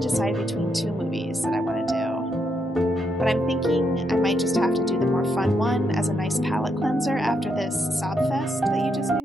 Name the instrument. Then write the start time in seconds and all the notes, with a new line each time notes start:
felt piano
Already playing: G2 C3 D#3 A4 A#4 C5 D5
0.12 A2 C5
0.56 E3
1.00 C4
1.44 E4 A5
1.67 E5
1.88 C4 E5
2.32 E3 C5
2.75 F2 A4
3.20 C3 C5
3.65 F3 A#4
4.10 C4 A4
4.55 A3 F4
5.00 C3 G4
5.44 G#2 G#4
5.90 D#3
6.35 B3
6.82 D#4 F#5
7.27 B3 F5
7.50 D#5
7.74 D#3
8.17 C3 D#5
8.62 G3 G5
9.09 D#4 F5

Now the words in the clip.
decide between two movies that I want to do. But I'm thinking I might just have to do the more fun one as a nice palate cleanser after this sob fest that you just made